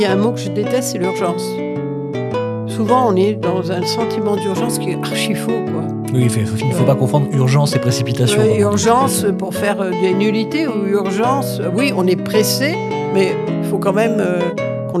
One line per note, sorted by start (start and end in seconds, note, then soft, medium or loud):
0.08 1.75 B2 medium
0.08 0.63 B3 soft
0.08 0.45 D4 soft
0.08 0.64 B4 medium
0.46 1.57 D4 soft
0.63 2.34 B3 medium
0.63 1.03 C#5 medium
1.04 2.32 A4 medium
1.19 2.73 F#3 medium
1.58 2.29 D4 soft
1.76 2.13 C#3 medium
2.13 2.31 B2 medium
2.13 2.31 G4 medium
2.31 4.54 A2 medium
2.31 2.88 B4 loud
2.70 3.99 G4 soft
2.86 3.98 A3 medium
2.86 3.43 C#5 medium
3.43 4.52 E3 medium
3.43 3.81 B4 loud
3.82 4.36 A4 medium
4.00 4.52 A3 medium
4.00 4.16 G4 medium
4.37 4.54 A4 medium
4.56 6.78 D3 medium
4.56 5.10 A3 medium
4.56 5.66 E4 medium
4.56 4.92 F#4 soft
4.56 5.11 B4 medium
4.94 5.48 F#4 soft
5.11 6.20 A3 medium
5.11 6.04 C#5 medium
5.49 6.77 F#4 medium
5.67 6.78 A2 medium
5.67 6.04 E4 soft
6.05 6.75 E4 soft
6.22 6.75 A3 medium
6.62 6.71 A4 medium
6.78 7.33 G#3 medium
6.78 7.87 D4 soft
6.78 7.15 F#4 soft
6.78 7.72 B4 medium
7.16 7.87 F#4 soft
7.33 7.71 A3 medium
7.71 7.89 B3 medium
7.71 8.83 C#5 medium
7.89 8.98 C#3 medium
7.89 8.26 F4 soft
8.28 8.98 F4 soft
8.45 8.98 G#3 medium
8.83 9.00 A#4 medium
9.00 11.21 F#3 medium
9.00 9.56 A3 soft
9.00 10.12 E4 soft
9.00 9.55 B4 medium
9.55 10.67 A3 medium
9.55 9.92 C#5 medium
9.92 11.22 A4 medium
10.12 11.21 C#3 medium
10.12 10.50 E4 soft
10.51 11.22 E4 soft
10.68 11.21 A3 medium
11.05 11.23 G4 medium
11.23 12.34 B2 medium
11.23 11.79 G3 medium
11.23 11.62 D#4 soft
11.23 11.78 B4 medium
11.63 12.17 D#4 soft
11.78 13.47 G3 medium
11.78 12.33 D5 loud
12.18 13.45 D#4 soft
12.34 13.44 B2 medium
12.34 12.72 B4 loud
12.74 12.90 A4 medium
12.91 13.29 D3 medium
12.91 13.46 A4 loud
13.29 13.47 D#3 medium
13.29 14.94 G#4 medium
13.47 14.94 E3 medium
13.47 14.02 G#3 medium
13.47 13.85 C#4 medium
13.86 14.02 C#4 soft
14.03 14.94 G#3 medium
14.03 14.94 C#4 soft
14.40 14.51 B4 medium
14.58 14.94 B2 medium
14.58 14.94 C#5 loud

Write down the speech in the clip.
y a un mot que je déteste, c'est l'urgence. Souvent, on est dans un sentiment d'urgence qui est archi faux, quoi. Oui, il ne faut Ouais. pas confondre urgence et précipitation. Ouais, dit, urgence pour faire euh, des nullités ou urgence. Oui, on est pressé, mais il faut quand même euh, qu'on